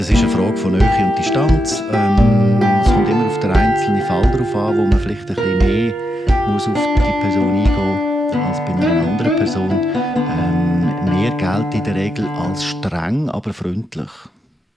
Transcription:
Already playing: steel-string acoustic guitar D3 C4
0.12 steel-string acoustic guitar C3 G3 A#3 E4 G4, kick
0.80 steel-string acoustic guitar C3 G4, kick
1.26 steel-string acoustic guitar E4
1.48 steel-string acoustic guitar C3, kick
1.71 steel-string acoustic guitar E4
1.93 steel-string acoustic guitar G4
2.18 steel-string acoustic guitar A#2, kick
2.61 steel-string acoustic guitar A2 G4
2.85 steel-string acoustic guitar G2 D3 B3 F4, kick
3.11 steel-string acoustic guitar A4
3.30 steel-string acoustic guitar F4
3.54 steel-string acoustic guitar G2 G4, kick
4.00 steel-string acoustic guitar F4
4.23 steel-string acoustic guitar G2, kick
4.68 steel-string acoustic guitar F4
4.91 steel-string acoustic guitar G2, kick
5.37 steel-string acoustic guitar A#4
5.60 steel-string acoustic guitar G2 F4, kick
6.27 steel-string acoustic guitar G2 G4, kick
6.75 steel-string acoustic guitar D4
6.95 steel-string acoustic guitar G2, kick
7.00 steel-string acoustic guitar D4
7.40 steel-string acoustic guitar B3
7.64 steel-string acoustic guitar G2 D4, kick
8.32 steel-string acoustic guitar G2 D3 B3 D4
8.77 steel-string acoustic guitar D4
8.81 steel-string acoustic guitar E4
9.00 steel-string acoustic guitar G2 B3
9.24 steel-string acoustic guitar E4
9.46 steel-string acoustic guitar B3
9.69 steel-string acoustic guitar G2 E4
9.95 steel-string acoustic guitar B3
10.15 steel-string acoustic guitar D3 B3
10.38 steel-string acoustic guitar G2
10.83 steel-string acoustic guitar D3
11.07 steel-string acoustic guitar G2 D3
11.53 steel-string acoustic guitar D3
11.75 steel-string acoustic guitar G2
12.21 steel-string acoustic guitar D3
12.44 steel-string acoustic guitar G2

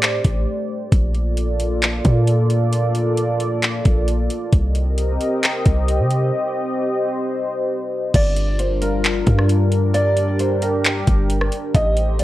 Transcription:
Already playing: 808-style bass A2, analog synth pad A3 G4 C5 D5
0.02 clap, closed hi-hat
0.24 808-style bass A1, kick, closed hi-hat
0.92 808-style bass A#1, analog synth pad A#3 F4 A4 D5, kick, closed hi-hat
1.14 closed hi-hat
1.37 closed hi-hat
1.60 closed hi-hat
1.82 clap, closed hi-hat
2.05 808-style bass A#2, kick, closed hi-hat
2.27 closed hi-hat
2.50 closed hi-hat
2.73 closed hi-hat
2.95 closed hi-hat
3.17 closed hi-hat
3.40 closed hi-hat
3.63 clap, closed hi-hat
3.85 808-style bass A#1, kick, closed hi-hat
4.08 closed hi-hat
4.30 closed hi-hat
4.53 808-style bass C2, analog synth pad C4 G4 A#4 D#5, kick, closed hi-hat
4.75 closed hi-hat
4.98 closed hi-hat
5.21 closed hi-hat
5.43 clap, closed hi-hat
5.66 808-style bass C2, kick, closed hi-hat
5.88 closed hi-hat
6.00 808-style bass C3
6.11 closed hi-hat
6.33 analog synth pad C5
8.14 808-style bass G1, analog synth pad G3 D4 F4 A#4, felt piano D5, kick, closed hi-hat, crash
8.36 closed hi-hat
8.59 felt piano C5, closed hi-hat
8.81 felt piano A#4, closed hi-hat
9.04 clap, closed hi-hat
9.27 808-style bass G2, kick, closed hi-hat
9.39 cross-stick
9.49 closed hi-hat
9.72 closed hi-hat
9.94 analog synth pad G4, felt piano D5, closed hi-hat
10.17 closed hi-hat
10.39 felt piano C5, closed hi-hat
10.62 felt piano A#4, closed hi-hat
10.84 clap, closed hi-hat
11.07 808-style bass G1, kick, closed hi-hat
11.30 closed hi-hat
11.41 cross-stick
11.52 closed hi-hat
11.75 808-style bass A1, analog synth pad A3 D#4 G4 C5, felt piano D#5, kick, closed hi-hat
11.97 closed hi-hat
12.19 felt piano D5, closed hi-hat

